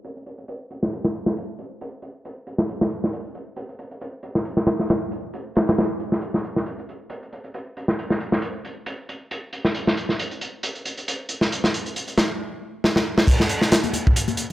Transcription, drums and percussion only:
0.04 closed hi-hat
0.17 closed hi-hat
0.26 closed hi-hat
0.38 closed hi-hat
0.48 closed hi-hat
0.70 closed hi-hat
0.83 snare
0.93 closed hi-hat
1.04 snare
1.15 closed hi-hat
1.26 snare
1.37 closed hi-hat
1.59 closed hi-hat
1.81 closed hi-hat
2.02 closed hi-hat
2.25 closed hi-hat
2.47 closed hi-hat
2.58 snare
2.69 closed hi-hat
2.81 snare
2.90 closed hi-hat
3.04 snare
3.13 closed hi-hat
3.25 closed hi-hat
3.35 closed hi-hat
3.56 closed hi-hat
3.69 closed hi-hat
3.79 closed hi-hat
3.91 closed hi-hat
4.01 closed hi-hat
4.23 closed hi-hat
4.35 snare
4.45 closed hi-hat
4.57 snare
4.67 snare, closed hi-hat
4.79 snare
4.89 snare, closed hi-hat
5.12 closed hi-hat
5.34 closed hi-hat
5.55 snare, closed hi-hat
5.67 snare, closed hi-hat
5.78 snare, closed hi-hat
6.00 closed hi-hat
6.12 snare
6.21 closed hi-hat
6.34 snare
6.44 closed hi-hat
6.56 snare
6.66 closed hi-hat
6.79 closed hi-hat
6.89 closed hi-hat
7.10 closed hi-hat
7.23 closed hi-hat
7.33 closed hi-hat
7.44 closed hi-hat
7.54 closed hi-hat
7.77 closed hi-hat
7.88 snare
7.99 closed hi-hat
8.10 snare
8.20 closed hi-hat
8.32 snare
8.42 closed hi-hat
8.65 closed hi-hat
8.86 closed hi-hat
9.09 closed hi-hat
9.31 closed hi-hat
9.53 closed hi-hat
9.65 snare
9.74 closed hi-hat
9.87 snare
9.97 closed hi-hat
10.09 snare
10.19 closed hi-hat
10.31 closed hi-hat
10.41 closed hi-hat
10.63 closed hi-hat
10.75 closed hi-hat
10.85 closed hi-hat
10.97 closed hi-hat
11.08 closed hi-hat
11.29 closed hi-hat
11.41 snare
11.52 closed hi-hat
11.64 snare
11.74 closed hi-hat
11.86 closed hi-hat
11.96 closed hi-hat
12.08 closed hi-hat
12.18 snare, closed hi-hat
12.84 snare
12.96 snare
13.18 snare
13.27 kick, closed hi-hat, crash
13.40 snare
13.49 closed hi-hat
13.61 snare
13.72 snare, closed hi-hat
13.84 closed hi-hat, high conga
13.93 closed hi-hat, high conga
14.07 kick
14.16 closed hi-hat
14.28 closed hi-hat, high conga
14.37 closed hi-hat

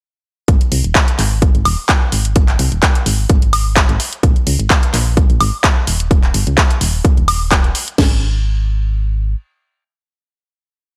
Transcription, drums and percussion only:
0.48 kick, closed hi-hat
0.61 closed hi-hat
0.72 open hi-hat
0.84 closed hi-hat
0.95 kick, clap, closed hi-hat
1.08 closed hi-hat
1.19 clap, open hi-hat
1.42 kick, closed hi-hat
1.55 closed hi-hat
1.65 open hi-hat, high woodblock
1.89 kick, clap, closed hi-hat, high woodblock
2.12 open hi-hat
2.25 closed hi-hat
2.36 kick, closed hi-hat
2.48 clap, closed hi-hat
2.59 open hi-hat
2.72 closed hi-hat
2.83 kick, clap, closed hi-hat
2.95 closed hi-hat
3.06 open hi-hat
3.30 kick, closed hi-hat
3.42 closed hi-hat
3.53 open hi-hat, high woodblock
3.76 kick, clap, closed hi-hat, high woodblock
3.89 closed hi-hat
4.00 open hi-hat
4.13 closed hi-hat
4.23 kick, closed hi-hat
4.36 closed hi-hat
4.47 open hi-hat
4.60 closed hi-hat
4.70 kick, clap, closed hi-hat
4.83 closed hi-hat
4.94 clap, open hi-hat
5.17 kick, closed hi-hat
5.30 closed hi-hat
5.41 open hi-hat, high woodblock
5.64 kick, clap, closed hi-hat, high woodblock
5.87 open hi-hat
6.00 closed hi-hat
6.11 kick, closed hi-hat
6.23 clap, closed hi-hat
6.34 open hi-hat
6.47 closed hi-hat
6.58 kick, clap, closed hi-hat
6.70 closed hi-hat
6.81 open hi-hat
7.05 kick, closed hi-hat
7.17 closed hi-hat
7.28 open hi-hat, high woodblock
7.51 kick, clap, closed hi-hat, high woodblock
7.64 closed hi-hat
7.75 open hi-hat
7.88 closed hi-hat
7.98 kick, snare, crash

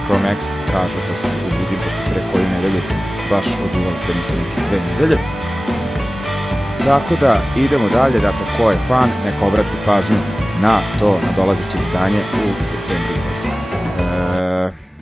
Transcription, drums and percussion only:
0.12 snare, crash
0.40 crash
0.68 kick, crash
0.96 crash
1.23 snare, crash
1.51 kick, crash
1.79 crash
2.06 kick, crash
2.34 snare, crash
2.62 crash
2.90 kick, crash
3.18 crash
3.45 snare, crash
3.73 kick, crash
4.01 crash
4.29 kick, crash
4.57 snare, crash
4.84 crash
5.12 kick, crash
5.40 crash
5.67 snare, crash
5.95 kick, crash
6.23 crash
6.51 kick, crash
6.79 snare, crash
7.07 crash
7.35 kick, crash
7.63 crash
7.90 snare, crash
8.17 kick, crash
8.45 crash
8.73 kick, crash
9.01 snare, crash
9.28 crash
9.56 kick, crash
9.84 crash
10.11 snare, crash
10.38 kick, crash
10.66 crash
10.94 kick, crash
11.22 snare, crash
11.50 crash
11.77 kick, crash
12.05 crash
12.33 snare, crash
12.60 kick, crash
12.88 crash
13.16 kick, crash
13.44 snare
13.71 mid tom
13.85 floor tom
13.98 kick, open hi-hat
14.27 open hi-hat

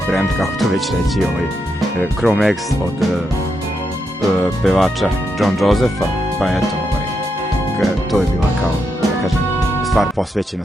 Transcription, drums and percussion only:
0.01 closed hi-hat
0.15 muted conga
0.30 kick, closed hi-hat, high conga
0.45 closed hi-hat, high conga
0.61 snare
0.74 closed hi-hat, high conga
0.90 open hi-hat, low conga
1.05 kick, closed hi-hat
1.21 closed hi-hat, low conga
1.35 closed hi-hat, muted conga
1.51 closed hi-hat, high conga
1.66 closed hi-hat
1.81 snare
1.95 high conga
2.11 kick, closed hi-hat, low conga
2.26 closed hi-hat, high conga
2.41 closed hi-hat, muted conga
2.57 muted conga
2.71 kick, closed hi-hat, high conga
2.86 closed hi-hat, high conga
3.02 snare
3.16 closed hi-hat, high conga
3.31 kick, open hi-hat, low conga
3.45 closed hi-hat
3.61 closed hi-hat, low conga
3.75 closed hi-hat, muted conga
3.91 closed hi-hat, high conga
4.06 closed hi-hat
4.20 snare, muted conga
4.36 closed hi-hat, high conga
4.51 snare, closed hi-hat, low conga
4.66 snare, closed hi-hat, high conga
4.82 closed hi-hat
4.96 muted conga
5.11 kick, closed hi-hat, high conga
5.26 closed hi-hat, high conga
5.42 snare
5.56 closed hi-hat, muted conga, high conga
5.71 kick, open hi-hat, low conga
5.85 closed hi-hat
6.02 closed hi-hat, low conga
6.16 muted conga
6.32 closed hi-hat, high conga
6.47 closed hi-hat
6.62 snare, muted conga
6.77 high conga
6.92 kick, closed hi-hat, low conga
7.07 snare, closed hi-hat, high conga
7.23 closed hi-hat
7.38 closed hi-hat
7.52 kick, closed hi-hat, high conga
7.67 closed hi-hat, high conga
7.83 snare
7.97 kick, muted conga, high conga
8.13 open hi-hat, low conga
8.27 kick, closed hi-hat
8.42 kick, crash, low conga
8.72 closed hi-hat, high conga
9.02 snare, closed hi-hat, muted conga
9.18 high conga
9.32 kick, snare, closed hi-hat, low conga
9.48 high conga
9.62 kick, closed hi-hat
9.78 muted conga
9.92 kick, closed hi-hat, high conga
10.08 high conga

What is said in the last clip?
brand, kako to već reći, ovaj e, Chrome X od e, e, pevača John Josepha, pa eto, ovaj, to je bila kao, da kažem, stvar posvećena